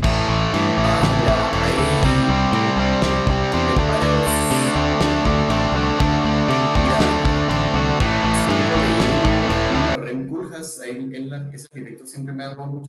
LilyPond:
<<
  \new Staff \with { instrumentName = "Clean electric guitar" } { \time 4/4 \key a \dorian \tempo 4 = 120 a,8 e8 e8 e'8 c'8 e8 e'8 a'8 | c8 g8 g8 d'8 c'8 g8 d'8 d8 | d8 a8 d8 c'8 a8 d8 c'8 fis'8 | d8 a8 d8 c'8 a8 d8 c'8 fis'8 |
r1 | }
  \new Staff \with { instrumentName = "Overdriven electric guitar" } { \clef bass \time 4/4 \key a \dorian <a, e a>8 <a, e a>8 <a, e a>8 <a, e a>8 <a, e a>8 <a, e a>8 <a, e a>8 <a, e a>8 | <c g c'>8 <c g c'>8 <c g c'>8 <c g c'>8 <c g c'>8 <c g c'>8 <c g c'>8 <d a d'>8 | <d a d'>8 <d a d'>8 <d a d'>8 <d a d'>8 <d a d'>8 <d a d'>8 <d a d'>8 <d a d'>8 | <d a d'>8 <d a d'>8 <d a d'>8 <d a d'>8 <d a d'>8 <d a d'>8 <d a d'>8 <d a d'>8 |
<a, e a>8 <a, e a>8 <a, e a>8 <a, e a>8 <a, e a>8 <a, e a>8 <a, e a>8 <a, e a>8 | }
  \new Staff \with { instrumentName = "Distorted electric guitar" } { \clef bass \time 4/4 \key a \dorian r1 | r1 | r1 | r1 |
<a, e a>8 <a, e a>8 <a, e a>8 <a, e a>8 <a, e a>8 <a, e a>8 <a, e a>8 <a, e a>8 | }
  \new Staff \with { instrumentName = "Picked electric bass" } { \clef bass \time 4/4 \key a \dorian a,,8 a,,8 g,8 a,,8 a,,8 a,,8 e,,8 d,8 | c,8 c,8 a,8 c,8 c,8 c,8 e,8 d,8 | d,8 d,8 c8 d,8 d,8 d,8 a,,8 c,8 | d,8 d,8 c8 d,8 d,8 d,8 a,,8 c,8 |
a,,8 a,,8 g,8 a,,8 a,,8 a,,8 e,,8 d,8 | }
  \new DrumStaff \with { instrumentName = "Drums" } \drummode { \time 4/4 <cymc bd>4 cymc4 <cymc sn>8 bd8 cymc16 sn8. | <cymc bd>4 cymc4 <cymc sn>8 bd8 cymc8 bd8 | cymc4 cymc4 <cymc sn>8 bd8 cymc4 | <cymc bd>4 cymc8 bd8 <cymc sn>8 bd8 cymc4 |
<cymc bd>4 cymc4 <cymc sn>8 bd8 cymc4 | }
>>